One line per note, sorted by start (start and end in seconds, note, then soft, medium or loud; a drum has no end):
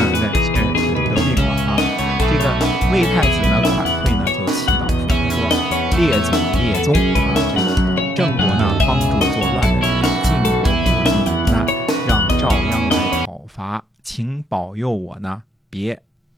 0.00 0.22 E2 medium
0.00 1.16 E2 medium
0.00 0.12 E3 medium
0.00 0.35 B3 medium
0.00 0.14 F#4 medium
0.00 0.96 G#4 medium
0.00 0.96 B4 medium
0.14 1.78 E3 medium
0.14 0.34 B4 medium
0.14 snare soft
0.14 closed hi-hat medium
0.33 0.57 E3 medium
0.33 1.36 D#4 medium
0.33 0.54 G#4 medium
0.33 kick loud
0.33 closed hi-hat medium
0.54 0.96 E2 medium
0.54 1.36 B2 medium
0.54 0.75 B4 medium
0.54 kick medium
0.54 closed hi-hat medium
0.75 0.95 G#4 medium
0.75 snare medium
0.95 1.04 D#2 medium
0.95 1.17 G#4 medium
0.95 1.16 B4 medium
0.95 mid tom medium
1.06 mid tom medium
1.16 1.38 E2 medium
1.16 1.33 E2 medium
1.16 1.35 G#4 medium
1.16 1.37 C#5 medium
1.16 snare medium
1.37 1.86 C#2 medium
1.37 1.79 C#3 medium
1.37 1.79 C#4 medium
1.37 1.78 E5 medium
1.37 kick medium
1.37 closed hi-hat medium
1.58 1.68 C#4 medium
1.58 closed hi-hat medium
1.68 2.20 D#4 soft
1.78 2.20 E3 medium
1.78 2.22 B3 medium
1.78 1.98 D#5 medium
1.78 snare loud
1.78 closed hi-hat medium
1.99 2.16 C#2 medium
1.99 2.10 A3 medium
1.99 2.20 C#5 medium
1.99 closed hi-hat medium
2.10 2.20 B3 soft
2.20 2.69 B1 medium
2.20 2.61 B2 medium
2.20 2.61 E3 medium
2.20 2.63 A3 medium
2.20 2.81 A3 medium
2.20 2.41 C#4 medium
2.20 4.50 G#4 medium
2.20 2.41 A4 medium
2.20 kick medium
2.20 snare soft
2.20 closed hi-hat medium
2.40 3.24 C#4 medium
2.40 2.61 C#5 medium
2.40 closed hi-hat medium
2.61 3.64 E3 medium
2.61 3.03 B3 medium
2.61 3.03 E5 medium
2.61 snare medium
2.61 closed hi-hat medium
2.81 3.15 B1 medium
2.81 3.24 A3 medium
2.81 kick medium
2.81 closed hi-hat medium
3.02 3.22 C#4 medium
3.02 3.22 A4 medium
3.02 closed hi-hat medium
3.22 4.87 E2 medium
3.22 3.40 E2 medium
3.22 4.03 E4 medium
3.22 3.42 G#4 medium
3.22 kick loud
3.22 closed hi-hat medium
3.43 3.77 B1 medium
3.43 3.85 B3 medium
3.43 3.64 B4 medium
3.43 kick medium
3.43 closed hi-hat medium
3.64 5.50 E3 medium
3.64 3.85 E5 medium
3.64 snare loud
3.64 closed hi-hat medium
3.85 4.01 E2 medium
3.85 4.68 B3 medium
3.85 4.27 F#5 medium
3.85 snare soft
3.85 closed hi-hat medium
4.06 4.22 E2 medium
4.06 kick loud
4.06 closed hi-hat medium
4.26 5.09 B2 medium
4.26 4.48 C#5 medium
4.26 closed hi-hat soft
4.47 5.07 F#4 medium
4.47 4.68 B4 medium
4.47 snare medium
4.47 closed hi-hat medium
4.68 4.85 E2 medium
4.68 5.70 B3 soft
4.68 4.89 F#5 medium
4.68 kick medium
4.68 closed hi-hat medium
4.88 5.08 E2 medium
4.88 5.05 E2 medium
4.88 5.10 D#5 medium
4.88 kick medium
4.88 closed hi-hat medium
5.09 6.11 E2 medium
5.09 5.58 E2 medium
5.09 5.29 C#4 loud
5.09 5.50 E5 medium
5.09 kick loud
5.09 closed hi-hat medium
5.30 5.52 C#4 medium
5.30 6.98 E4 medium
5.30 snare soft
5.30 closed hi-hat medium
5.50 7.35 E3 medium
5.50 5.94 B3 medium
5.50 5.71 D#5 medium
5.50 snare loud
5.50 closed hi-hat medium
5.71 5.87 E2 medium
5.71 7.56 C#4 soft
5.71 5.92 C#5 medium
5.71 closed hi-hat medium
5.92 6.41 E2 medium
5.92 6.35 A3 medium
5.92 6.13 A4 medium
5.92 kick medium
5.92 closed hi-hat medium
6.12 6.73 E2 medium
6.12 6.32 C#5 medium
6.12 closed hi-hat medium
6.33 6.53 B3 medium
6.33 6.74 E5 medium
6.33 snare medium
6.33 closed hi-hat medium
6.53 6.86 E2 medium
6.53 6.74 C#4 medium
6.53 kick medium
6.53 closed hi-hat medium
6.74 6.95 E2 medium
6.74 6.80 B3 medium
6.74 6.93 A4 medium
6.74 closed hi-hat medium
6.94 7.11 F#2 medium
6.94 8.59 F#2 medium
6.94 7.53 C#4 medium
6.94 7.15 G#4 medium
6.94 kick loud
6.94 closed hi-hat medium
7.15 7.48 C#2 medium
7.15 9.24 E4 medium
7.15 7.36 B4 medium
7.15 kick medium
7.15 closed hi-hat medium
7.36 8.78 F#3 medium
7.36 7.56 E5 medium
7.36 snare loud
7.36 closed hi-hat medium
7.56 7.73 F#2 medium
7.56 8.18 A3 medium
7.56 7.98 F#5 medium
7.56 snare medium
7.67 snare soft
7.77 7.93 F#2 loud
7.77 kick medium
7.87 high tom soft
7.97 8.77 C#3 medium
7.97 8.18 C#5 medium
7.97 high tom medium
8.18 8.39 A3 medium
8.18 8.26 E4 medium
8.18 8.39 B4 medium
8.18 mid tom medium
8.28 mid tom medium
8.38 8.55 F#2 medium
8.38 8.81 A3 medium
8.38 8.60 G#4 medium
8.38 8.60 F#5 medium
8.49 floor tom medium
8.59 8.76 D#2 medium
8.59 8.78 F#2 medium
8.59 8.79 A4 medium
8.59 8.80 D#5 medium
8.59 floor tom medium
8.70 floor tom medium
8.80 9.29 C#2 medium
8.80 9.20 C#3 medium
8.80 9.21 G#4 loud
8.80 9.21 E5 medium
8.80 kick medium
8.80 closed hi-hat medium
9.00 9.21 E3 medium
9.00 closed hi-hat medium
9.21 9.42 D#3 medium
9.21 9.62 F#4 medium
9.21 9.41 D#5 medium
9.21 snare loud
9.21 closed hi-hat loud
9.41 9.58 C#2 medium
9.41 9.63 C#3 medium
9.41 9.62 C#5 medium
9.41 closed hi-hat medium
9.62 10.11 B1 medium
9.62 10.04 B2 medium
9.62 9.68 E4 medium
9.62 9.83 A4 medium
9.62 kick medium
9.62 closed hi-hat medium
9.82 10.66 C#4 medium
9.82 10.02 E4 medium
9.82 10.04 C#5 medium
9.82 snare soft
9.82 closed hi-hat medium
10.02 11.06 E3 medium
10.02 10.66 F#4 medium
10.02 10.45 E5 medium
10.02 snare loud
10.02 closed hi-hat medium
10.24 10.57 B1 medium
10.24 10.66 A3 medium
10.24 kick medium
10.24 closed hi-hat medium
10.45 10.65 A4 medium
10.45 closed hi-hat medium
10.64 10.82 E2 medium
10.64 12.29 E2 medium
10.64 11.84 E4 medium
10.64 10.86 G#4 medium
10.64 kick loud
10.64 closed hi-hat medium
10.86 11.18 B1 medium
10.86 11.27 B3 medium
10.86 11.06 B4 medium
10.86 kick medium
10.86 snare soft
10.86 closed hi-hat medium
11.06 12.49 E3 medium
11.06 11.27 E5 medium
11.06 snare loud
11.06 closed hi-hat medium
11.26 11.43 E2 medium
11.26 12.10 B3 soft
11.26 11.68 F#5 medium
11.26 closed hi-hat medium
11.47 11.64 E2 medium
11.47 kick loud
11.47 closed hi-hat medium
11.68 12.50 B2 medium
11.68 11.89 C#5 medium
11.68 closed hi-hat medium
11.89 12.49 F#4 medium
11.89 12.09 B4 medium
11.89 snare loud
11.89 closed hi-hat medium
12.09 12.26 E2 medium
12.09 12.50 B3 medium
12.09 12.29 F#5 medium
12.09 kick medium
12.09 closed hi-hat medium
12.30 12.46 E2 medium
12.30 12.48 E2 medium
12.30 12.50 D#5 medium
12.30 kick medium
12.30 snare soft
12.30 closed hi-hat medium
12.49 13.25 E2 medium
12.49 12.99 E2 medium
12.49 12.91 E3 medium
12.49 13.12 C#4 medium
12.49 12.89 C#4 medium
12.49 12.71 E4 medium
12.49 13.25 G#4 medium
12.49 12.91 E5 medium
12.49 kick loud
12.49 closed hi-hat medium
12.71 13.25 E4 medium
12.71 closed hi-hat medium
12.91 13.25 E3 medium
12.91 13.25 B3 medium
12.91 13.12 D#5 medium
12.91 snare loud
12.91 closed hi-hat medium
13.12 13.25 E2 medium
13.12 13.25 C#4 medium
13.12 13.25 C#5 medium
13.12 closed hi-hat medium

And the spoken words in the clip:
这这这得病了啊。这个魏太子呢，蒯聩呢就祈祷说，他说列祖列宗啊，这个。郑国呢，帮助作乱的人；晋国国君有难，让赵鞅来讨伐，请保佑我呢，别